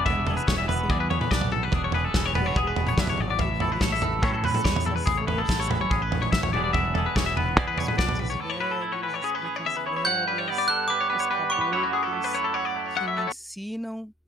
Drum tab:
SD |----o-------o---|----o-------o---|----o-------o---|----o-------o---|
T2 |-----------o-oo-|------o----o-oo-|-----------o-oo-|------o----o-oo-|
FT |o-o---o---o--o--|o-o---o---o--o--|o-o---o---o--o--|o-o---o---o--o--|
BD |o---o---o---o---|o---o---o---o---|o---o---o---o---|o---o---o---o---|

SD |----o-------o---|----------------|----------------|----------------|
T2 |-----------o-oo-|----------------|----------------|----------------|
FT |o-o---o---o--o--|----------------|----------------|----------------|
BD |o---o---o---o---|----------------|----------------|----------------|